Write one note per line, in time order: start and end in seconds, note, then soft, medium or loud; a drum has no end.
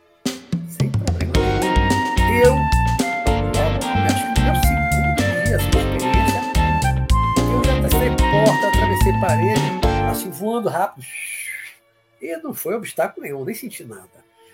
0.26 snare soft
0.52 high tom medium
0.80 mid tom medium
0.94 mid tom medium
1.07 floor tom medium
1.21 floor tom medium
1.34 1.56 G1 medium
1.34 1.56 F#3 medium
1.34 3.22 C4 soft
1.34 1.56 C4 medium
1.34 3.22 D#4 soft
1.34 1.56 D#4 medium
1.34 3.23 F#4 soft
1.34 1.56 A#4 medium
1.34 3.23 A#4 medium
1.34 1.64 F#5 medium
1.34 kick loud
1.34 crash medium
1.62 1.74 F#3 medium
1.62 1.74 C4 medium
1.62 1.74 D#4 medium
1.62 1.74 A#4 medium
1.62 2.17 A#5 medium
1.62 closed hi-hat medium
1.75 1.97 G2 medium
1.75 1.87 F#3 soft
1.75 1.88 C4 soft
1.75 1.88 D#4 soft
1.75 1.88 A#4 medium
1.75 kick medium
1.89 muted clean electric guitar stroke soft
1.89 snare loud
1.89 closed hi-hat medium
2.02 muted clean electric guitar stroke soft
2.02 snare soft
2.16 2.38 F#2 medium
2.16 2.38 F#3 medium
2.16 2.29 C4 medium
2.16 2.29 D#4 medium
2.16 2.29 A#4 medium
2.16 2.47 A#5 medium
2.16 kick medium
2.16 closed hi-hat medium
2.30 muted clean electric guitar stroke soft
2.43 2.65 D2 medium
2.43 3.00 A5 medium
2.43 muted clean electric guitar stroke soft
2.43 closed hi-hat medium
2.57 muted clean electric guitar stroke soft
2.72 2.93 A#1 medium
2.72 kick medium
2.72 closed hi-hat medium
2.85 muted clean electric guitar stroke soft
2.85 snare soft
2.98 3.38 F5 medium
2.98 muted clean electric guitar stroke soft
2.98 snare loud
2.98 closed hi-hat medium
3.13 muted clean electric guitar stroke soft
3.25 3.47 G1 medium
3.25 3.48 F3 medium
3.25 5.41 A#3 medium
3.25 3.40 A#3 medium
3.25 5.41 D4 medium
3.25 3.40 D4 medium
3.25 5.41 F4 medium
3.25 5.42 A4 medium
3.25 3.40 A#4 medium
3.25 kick medium
3.25 closed hi-hat medium
3.41 muted clean electric guitar stroke soft
3.53 3.74 G1 loud
3.53 3.75 F3 medium
3.53 3.75 A#3 medium
3.53 3.75 D4 medium
3.53 3.75 A4 medium
3.53 3.62 D5 medium
3.53 closed hi-hat medium
3.81 3.96 F3 medium
3.81 3.95 A#3 medium
3.81 3.95 D4 medium
3.81 3.95 A#4 medium
3.81 4.33 G5 medium
3.81 closed hi-hat medium
3.94 4.15 G2 medium
3.94 4.08 F3 soft
3.94 4.08 A#3 medium
3.94 4.09 D4 soft
3.94 4.09 A4 medium
4.09 muted clean electric guitar stroke soft
4.09 snare loud
4.09 closed hi-hat medium
4.23 muted clean electric guitar stroke soft
4.35 4.57 C2 medium
4.35 4.57 F3 medium
4.35 4.49 A#3 medium
4.35 4.48 D4 medium
4.35 4.48 A4 medium
4.35 4.66 G5 medium
4.35 kick medium
4.35 closed hi-hat medium
4.50 muted clean electric guitar stroke soft
4.63 4.84 D2 medium
4.63 5.22 F5 medium
4.63 muted clean electric guitar stroke soft
4.63 kick medium
4.63 closed hi-hat medium
4.77 muted clean electric guitar stroke soft
4.91 5.11 D2 medium
4.91 closed hi-hat medium
5.04 muted clean electric guitar stroke soft
5.17 5.29 G2 medium
5.17 5.39 F3 medium
5.17 5.31 A#3 medium
5.17 5.31 D4 medium
5.17 5.31 A4 medium
5.17 5.60 D5 medium
5.17 snare loud
5.17 closed hi-hat medium
5.32 muted clean electric guitar stroke soft
5.45 5.59 G1 medium
5.45 muted clean electric guitar stroke soft
5.45 closed hi-hat medium
5.59 5.69 F#1 medium
5.59 5.73 F3 medium
5.59 5.73 A#3 soft
5.59 5.74 D4 medium
5.59 5.73 A4 medium
5.72 5.93 G1 medium
5.72 5.94 G3 medium
5.72 7.33 C4 medium
5.72 5.94 C4 medium
5.72 7.34 D#4 soft
5.72 5.95 D#4 medium
5.72 7.34 G4 soft
5.72 5.95 A4 medium
5.72 7.35 A4 medium
5.72 5.81 F5 medium
5.72 kick loud
5.72 closed hi-hat medium
5.99 6.14 G3 medium
5.99 6.14 C4 medium
5.99 6.13 D#4 medium
5.99 6.13 A4 medium
5.99 6.52 A5 loud
5.99 closed hi-hat medium
6.14 6.34 G2 medium
6.14 6.27 G3 soft
6.14 6.27 C4 soft
6.14 6.27 D#4 medium
6.14 6.28 A4 medium
6.14 kick medium
6.28 muted clean electric guitar stroke soft
6.28 snare medium
6.28 closed hi-hat medium
6.41 muted clean electric guitar stroke soft
6.41 snare soft
6.55 6.76 D#2 loud
6.55 6.76 G3 medium
6.55 6.69 C4 medium
6.55 6.69 D#4 medium
6.55 6.68 A4 medium
6.55 6.81 A5 medium
6.55 kick medium
6.55 closed hi-hat medium
6.69 muted clean electric guitar stroke soft
6.82 7.03 C2 medium
6.82 6.90 G5 medium
6.82 muted clean electric guitar stroke soft
6.82 closed hi-hat medium
6.97 muted clean electric guitar stroke medium
7.09 7.30 A1 medium
7.09 7.62 C6 medium
7.09 kick medium
7.09 closed hi-hat medium
7.23 muted clean electric guitar stroke soft
7.36 7.57 A#1 medium
7.36 7.89 C4 medium
7.36 7.91 D4 medium
7.36 7.92 F4 medium
7.36 7.92 G#4 medium
7.36 muted clean electric guitar stroke soft
7.36 snare loud
7.36 closed hi-hat medium
7.51 muted clean electric guitar stroke soft
7.64 7.85 C#2 medium
7.64 7.85 G#3 medium
7.64 7.79 C4 medium
7.64 7.78 D4 medium
7.64 7.78 C5 medium
7.64 kick medium
7.64 closed hi-hat medium
7.79 muted clean electric guitar stroke soft
7.91 8.12 D2 loud
7.91 8.13 F#3 medium
7.91 9.79 C4 medium
7.91 8.13 C4 medium
7.91 9.80 D#4 soft
7.91 8.13 D#4 medium
7.91 9.80 F#4 soft
7.91 8.13 A#4 medium
7.91 9.80 A#4 medium
7.91 8.00 F#5 medium
7.91 kick loud
7.91 closed hi-hat medium
8.18 8.32 F#3 medium
8.18 8.32 C4 medium
8.18 8.32 D#4 medium
8.18 8.32 C5 medium
8.18 8.45 A#5 loud
8.18 kick medium
8.18 closed hi-hat medium
8.32 8.53 D3 medium
8.32 8.45 F#3 soft
8.32 8.45 C4 medium
8.32 8.46 D#4 soft
8.32 8.46 A#4 medium
8.46 9.03 A#5 loud
8.46 muted clean electric guitar stroke soft
8.46 snare loud
8.46 closed hi-hat medium
8.60 muted clean electric guitar stroke soft
8.60 snare soft
8.73 8.95 G2 medium
8.73 8.94 F#3 medium
8.73 8.87 C4 medium
8.73 8.87 D#4 medium
8.73 8.86 A#4 medium
8.73 kick medium
8.73 closed hi-hat medium
8.87 muted clean electric guitar stroke soft
9.00 9.22 A2 medium
9.00 9.83 A5 medium
9.00 muted clean electric guitar stroke soft
9.00 kick medium
9.00 closed hi-hat medium
9.14 muted clean electric guitar stroke soft
9.28 9.49 A2 medium
9.28 closed hi-hat medium
9.42 muted clean electric guitar stroke soft
9.54 9.66 D3 loud
9.54 9.76 F#3 medium
9.54 9.69 C4 medium
9.54 9.68 D#4 medium
9.54 9.68 A#4 medium
9.54 snare medium
9.54 closed hi-hat medium
9.69 muted clean electric guitar stroke soft
9.82 10.09 G1 medium
9.82 9.99 F3 medium
9.82 9.99 A#3 medium
9.82 10.09 A#3 medium
9.82 9.99 D4 medium
9.82 10.09 D4 medium
9.82 10.09 F4 medium
9.82 10.08 A4 medium
9.82 10.00 A4 medium
9.82 10.09 G5 medium
9.82 kick medium
9.82 crash medium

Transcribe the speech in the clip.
Sem problema nenhum. Eu, logo no acho que no meu segundo dia assim, de experiência, eu já atravessei porta, atravessei parede, assim, voando rápido. E não foi obstáculo nenhum, nem senti nada.